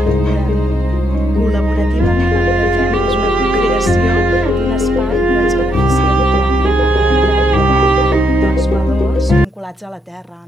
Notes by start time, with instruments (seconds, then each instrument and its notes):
Already playing: sub bass C2, string section G#3 D#4 C5
0.06 felt piano C2 G#4, cello D#4
0.27 felt piano D#4
0.49 felt piano G#4
0.71 cello C4, felt piano D#4
0.93 felt piano F4
1.05 cello C#4
1.14 felt piano D#4
1.36 felt piano G#3, cello D#4
1.56 felt piano D#4
1.77 felt piano G#4
2.00 sub bass F1, felt piano F2, string section G#3 F4 C5, cello F4
2.16 felt piano C4
2.31 felt piano G#4
2.48 felt piano C5
2.63 felt piano G#4
2.78 felt piano C4
2.93 cello G4, felt piano G#4
3.08 felt piano C5
3.23 felt piano G#4
3.39 felt piano C4
3.55 felt piano G#4
3.69 felt piano C5
3.86 felt piano F2, cello F4
4.01 felt piano C4
4.16 felt piano G#4
4.33 felt piano C5
4.48 cello C4, felt piano G#4
4.64 felt piano C4
4.80 felt piano G#4
4.96 felt piano C5
5.12 cello F4, felt piano G#4
5.29 felt piano C4
5.44 felt piano G#4
5.59 felt piano C5
5.74 felt piano C2, sub bass C2, string section D#3 D#4 C5, cello G4
5.90 felt piano C4
6.04 felt piano G4
6.19 felt piano C5
6.34 felt piano G4
6.49 felt piano C4
6.65 felt piano G4, cello G#4
6.79 felt piano C5
6.95 felt piano G4
7.10 felt piano C4
7.23 felt piano G4
7.38 felt piano C5
7.53 felt piano C2, cello G4
7.68 felt piano C4
7.83 felt piano G4
7.98 felt piano C5
8.12 cello D#4, felt piano G4
8.28 felt piano C4
8.43 felt piano G4
8.57 felt piano C5
8.71 felt piano G4
8.86 felt piano C4
9.01 felt piano G4
9.16 felt piano C5
9.29 felt piano C#2, sub bass C#2, string section G#3 C#4 C#5, cello F4